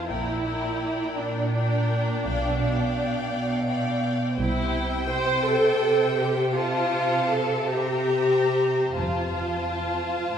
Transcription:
0.07 double bass section A#1, cello section A#2, viola section E4, violin section A#4 D5 G5
0.44 violin section A#4 D5 G5
1.17 cello section A#2, viola section D4
1.54 violin section A#4 D5 G5
2.24 double bass section B1, cello section B2, violin section D5 F5 G5
2.60 violin section D5 F5 G5
3.30 cello section B2
3.66 violin section D5 F5 G5
4.37 double bass section C2, cello section C3, viola section E4, violin section C5 G5
5.10 viola section C5
5.45 viola section A4
6.19 viola section G4
6.55 viola section F4, violin section C5 F5 A5
7.32 viola section A4
7.72 viola section G4, violin section C5 E5 A#5
8.96 double bass section F1, cello section F2, viola section F4, violin section C5 F5 A5
10.29 cello section A2

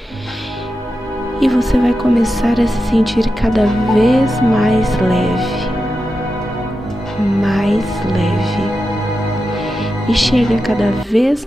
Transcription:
0.08 double bass section G#1, synth drone G#1, cello section G#2, viola section D#4 B4, violin section G#5
0.91 felt piano G#5
3.45 synth drone G#1, double bass section B1, cello section B2, viola section D#4 B4, violin section F#5
3.88 felt piano A4 A5
6.84 double bass section G#1, synth drone G#1, cello section G#2, viola section D#4, violin section B4 G#5 B6 C7
7.28 cello section G#2
7.69 cello section G#2, felt piano B4
8.12 cello section G#2
8.54 cello section G#3
8.97 cello section G#3
9.39 cello section G#2
9.81 cello section G#2
10.22 double bass section B1, synth drone B1, cello section B2, viola section D#4, violin section B4 F#5
10.66 cello section B2

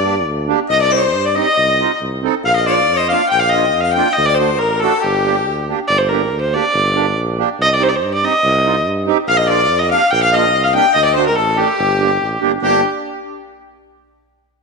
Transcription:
Already playing: tuba G2, violin D5, harmonica D5
0.04 accordion A#3 D4 G4
0.26 tuba D2
0.48 accordion A#3 D4 G4
0.69 tuba C2, harmonica D#5, violin D#5
0.80 harmonica D5, violin D5
0.91 accordion C4 D#4 G4, harmonica C5, violin C5
1.14 tuba G2
1.26 violin D5, harmonica D5
1.35 accordion C4 D#4 G4, harmonica D#5, violin D#5
1.57 tuba C2
1.80 accordion C4 D#4 F4
2.01 tuba C2
2.23 accordion C4 D#4 A4
2.44 tuba A#1, harmonica F5, violin F5
2.56 violin D#5
2.66 accordion A#3 D4 F4, violin D5, harmonica D5
2.88 tuba F2
2.97 violin D#5
3.09 accordion A#3 D4 F4, violin F5, harmonica F5
3.28 tuba A#1, violin G5, harmonica G5
3.39 violin F5, harmonica F5
3.50 accordion A#3, violin D#5, harmonica D#5
3.54 accordion D4 F4
3.74 tuba F2
3.81 violin F5, harmonica F5
3.93 accordion A#3 D4, violin G5, harmonica G5
3.97 accordion F4
4.13 violin D#5
4.17 tuba D2, harmonica D#5
4.25 violin D5, harmonica D5
4.35 violin C5
4.39 accordion A3 D4 F#4, harmonica C5
4.58 tuba A1, violin A#4, harmonica A#4
4.80 accordion A3 D4 F#4, violin A4, harmonica A4
5.01 tuba G1, violin G4, harmonica G4
5.24 accordion A#3 D4 G4
5.46 tuba D2
5.69 accordion A#3 D4 G4
5.88 tuba G1, violin D5
5.98 violin C5
6.09 accordion A#3 D4 G4, violin A#4
6.32 tuba D2
6.41 violin C5
6.53 accordion A#3 D4 G4, violin D5
6.74 tuba G1
6.95 accordion A#3 D4 G4
7.17 tuba A#1
7.38 accordion A#3 D4 G4
7.59 tuba C2, violin D#5
7.68 violin D#5
7.74 violin D5
7.79 accordion C4 D#4 G4, violin C5
7.89 violin D5
7.96 violin C5
8.02 tuba G2
8.14 violin D5
8.23 accordion C4 D#4 G4, violin D#5
8.44 tuba C2
8.64 accordion C4 D#4 F4
8.86 tuba G2
9.06 accordion C4 D#4 G4
9.28 tuba A#1, violin F5, harmonica F5
9.37 violin D#5, harmonica D#5
9.47 accordion A#3 D4 F4, violin D5, harmonica D5
9.70 tuba F2
9.79 violin D#5, harmonica D#5
9.91 accordion A#3 D4 G4, violin F5, harmonica F5
10.11 tuba A#1, violin G5, harmonica G5
10.22 harmonica F5, violin F5
10.32 accordion A#3 D4 F4, harmonica D#5, violin D#5
10.53 tuba C2
10.63 violin F5, harmonica F5
10.74 accordion A#3 D4 G4, violin G5, harmonica G5
10.94 tuba D2, violin D#5, harmonica D#5
11.05 violin D5
11.15 accordion A3 D4 F#4, violin C5, harmonica C5
11.26 violin A#4, harmonica A#4
11.36 tuba A1, violin A4, harmonica A4
11.57 accordion A3 D4 A4, violin G4, harmonica G4
11.79 tuba G1
11.99 accordion A#3 D4 G4
12.21 tuba A1
12.41 tuba G1, accordion A#3 D4 G4
12.62 tuba G1, accordion A#3 D4 G4, harmonica G4, violin G4

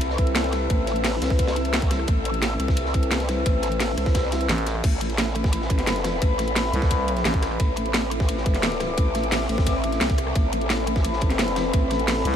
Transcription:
Already playing: wobble bass C2, brass ensemble C4 E4 A4 B4, ambient pad C4 A4 E5 E6
0.01 closed hi-hat, ride
0.10 snare
0.18 kick, closed hi-hat, ride
0.27 closed hi-hat
0.35 snare, closed hi-hat, ride
0.44 snare, closed hi-hat
0.52 cross-stick, snare, closed hi-hat, ride
0.70 wobble bass A1, kick, closed hi-hat, ride
0.87 snare, closed hi-hat, ride
0.96 closed hi-hat
1.04 snare, closed hi-hat, open hi-hat
1.22 wobble bass C2, brass ensemble C4 E4 A4 B4, snare, closed hi-hat, ride
1.30 kick
1.39 kick, closed hi-hat, ride
1.48 snare, ride
1.56 closed hi-hat
1.65 brass ensemble C4 E4 A4 B4, closed hi-hat, ride
1.73 snare, closed hi-hat, ride
1.82 kick, closed hi-hat
1.91 brass ensemble C4 E4 A4 B4, cross-stick, snare, closed hi-hat, ride
1.99 cross-stick
2.07 wobble bass A1, kick, closed hi-hat, ride
2.25 closed hi-hat, ride
2.34 closed hi-hat
2.42 snare, closed hi-hat, ride
2.60 wobble bass C2, brass ensemble C4 E4 A4 B4, cross-stick, closed hi-hat, ride
2.68 kick, snare
2.77 closed hi-hat, ride
2.86 snare
2.94 kick, closed hi-hat, ride
3.03 closed hi-hat
3.11 snare, closed hi-hat, ride
3.20 snare, closed hi-hat
3.29 cross-stick, snare, closed hi-hat, ride
3.46 wobble bass A1, kick, closed hi-hat, ride
3.63 cross-stick, snare, closed hi-hat, ride
3.72 closed hi-hat
3.80 snare, closed hi-hat, open hi-hat
3.97 wobble bass C2, brass ensemble C4 E4 A4 B4, cross-stick, closed hi-hat, ride
4.06 kick, snare
4.15 kick, snare, closed hi-hat, ride
4.24 snare
4.32 snare, closed hi-hat, ride
4.41 brass ensemble C4 E4 A4 B4, closed hi-hat
4.49 fm bass A1, snare, closed hi-hat, ride
4.58 closed hi-hat
4.66 cross-stick, snare, closed hi-hat, ride
4.75 cross-stick
4.84 wobble bass A1, ambient pad C4 A4 E5 B5, kick, closed hi-hat, crash, ride
5.01 closed hi-hat, ride
5.10 closed hi-hat
5.18 snare, closed hi-hat, ride
5.35 brass ensemble C4 E4 A4 B4, cross-stick, closed hi-hat, ride
5.44 kick, snare
5.52 closed hi-hat, ride
5.62 snare
5.70 kick, closed hi-hat, ride
5.79 snare, closed hi-hat
5.83 wobble bass G1
5.87 snare, closed hi-hat, ride
5.96 snare, closed hi-hat
6.04 wobble bass F1, cross-stick, snare, closed hi-hat, ride
6.22 wobble bass A1, kick, closed hi-hat, ride
6.39 cross-stick, snare, closed hi-hat, ride
6.48 closed hi-hat
6.56 snare, closed hi-hat, open hi-hat
6.73 fm bass C2, brass ensemble C4 E4 A4 B4, closed hi-hat, ride
6.82 kick, snare
6.91 kick, closed hi-hat, ride
7.08 closed hi-hat, ride
7.17 brass ensemble C4 E4 A4 B4, snare, closed hi-hat
7.25 fm bass A1, snare, closed hi-hat, ride
7.34 kick, closed hi-hat
7.42 brass ensemble C4 E4 A4 B4, cross-stick, snare, closed hi-hat, ride
7.51 cross-stick
7.60 wobble bass A1, ambient pad D6, kick, closed hi-hat, ride
7.76 closed hi-hat, ride
7.86 closed hi-hat
7.94 snare, closed hi-hat, ride
8.11 brass ensemble C4 E4 A4 B4, cross-stick, closed hi-hat, ride
8.20 kick, snare
8.28 closed hi-hat, ride
8.37 snare
8.46 kick, closed hi-hat, ride
8.55 snare, closed hi-hat
8.63 snare, closed hi-hat, ride
8.72 snare, closed hi-hat
8.80 cross-stick, snare, closed hi-hat, ride
8.97 wobble bass A1, kick, closed hi-hat, ride
9.15 cross-stick, snare, closed hi-hat, ride
9.23 closed hi-hat
9.31 snare, closed hi-hat, open hi-hat
9.49 wobble bass A1, brass ensemble C4 E4 A4 B4, closed hi-hat, ride
9.58 kick, snare
9.66 kick, closed hi-hat, ride
9.84 closed hi-hat, ride
9.92 snare, closed hi-hat
10.01 wobble bass C2, snare, closed hi-hat, ride
10.10 kick, closed hi-hat
10.18 cross-stick, closed hi-hat, ride
10.27 cross-stick
10.35 wobble bass A1, ambient pad B5, kick, closed hi-hat, ride
10.53 closed hi-hat, ride
10.61 closed hi-hat
10.70 snare, closed hi-hat, ride
10.87 brass ensemble C4 E4 A4 B4, cross-stick, closed hi-hat, ride
10.96 kick, snare
11.04 closed hi-hat, ride
11.13 snare
11.21 kick, closed hi-hat, ride
11.30 snare, closed hi-hat
11.35 wobble bass G1
11.39 snare, closed hi-hat, ride
11.48 snare, closed hi-hat
11.56 wobble bass F1, cross-stick, snare, closed hi-hat, ride
11.73 wobble bass A1, kick, closed hi-hat, ride
11.90 cross-stick, snare, closed hi-hat, ride
11.99 closed hi-hat
12.08 snare, closed hi-hat, open hi-hat
12.25 fm bass C2, brass ensemble C4 E4 A4 B4, closed hi-hat, ride

